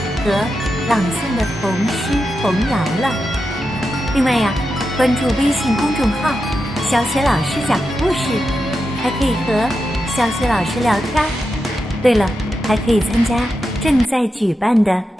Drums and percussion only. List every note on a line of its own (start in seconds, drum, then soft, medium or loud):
0.17 kick medium
0.42 crash medium
0.66 kick medium
0.91 snare loud
0.91 crash medium
1.40 kick loud
1.40 crash medium
1.88 snare loud
1.88 crash medium
2.13 kick loud
2.38 crash medium
2.62 kick medium
2.86 snare loud
2.86 crash medium
3.34 kick loud
3.34 crash medium
3.83 snare loud
3.83 crash medium
4.08 kick loud
4.31 crash medium
4.57 kick medium
4.81 snare loud
4.81 crash medium
5.29 kick loud
5.29 crash medium
5.79 snare loud
5.79 crash medium
6.04 kick medium
6.28 crash medium
6.52 kick medium
6.76 snare loud
6.76 crash medium
7.26 kick loud
7.26 crash medium
7.75 snare loud
7.75 crash medium
7.99 kick medium
8.25 crash medium
8.49 kick medium
8.73 snare loud
8.73 crash medium
9.22 kick loud
9.22 crash medium
9.70 snare loud
9.70 crash medium
9.95 kick medium
10.19 crash medium
10.44 kick medium
10.68 snare medium
10.80 snare medium
10.92 snare medium
11.04 snare loud
11.17 kick loud
11.17 crash loud
11.17 crash medium
11.29 kick medium
11.41 kick medium
11.54 kick medium
11.65 snare loud
11.65 crash medium
11.78 kick medium
11.91 kick medium
12.15 kick medium
12.15 crash medium
12.28 kick medium
12.40 kick medium
12.52 kick medium
12.64 snare loud
12.64 crash medium
12.77 kick loud
12.89 kick medium
13.01 kick medium
13.13 kick loud
13.13 crash medium
13.26 kick medium
13.38 kick loud
13.51 kick medium
13.63 snare loud
13.63 crash medium
13.76 kick medium
13.88 kick medium
14.00 kick loud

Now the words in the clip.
和朗诵的童诗童谣了。另外呀，关注微信公众号“小雪老师讲故事”，还可以和小雪老师聊天儿。对了，还可以参加正在举办的